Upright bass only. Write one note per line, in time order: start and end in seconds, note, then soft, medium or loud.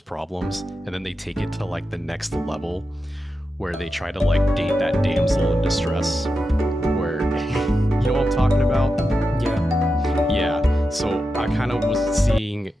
0.41 1.35 G1 medium
1.36 2.30 A1 medium
2.31 4.18 D2 medium
4.22 4.53 G1 medium
4.58 4.89 G1 medium
4.93 5.04 G1 medium
5.16 5.28 A1 medium
5.29 5.71 A1 medium
5.77 6.12 E2 medium
6.12 6.44 D2 loud
6.49 6.79 D2 medium
6.84 7.05 D2 medium
7.21 7.62 D2 medium
7.68 8.03 G#1 medium
8.03 8.34 G1 medium
8.39 8.69 G1 medium
8.74 8.85 G1 medium
8.98 9.09 A1 loud
9.10 9.51 A1 medium
9.57 9.92 E2 medium
9.92 10.24 D2 medium
10.29 10.59 D2 medium
10.64 10.84 D2 medium
11.00 11.41 D2 medium
11.47 11.82 A1 medium
11.82 12.13 G1 medium
12.18 12.38 G1 medium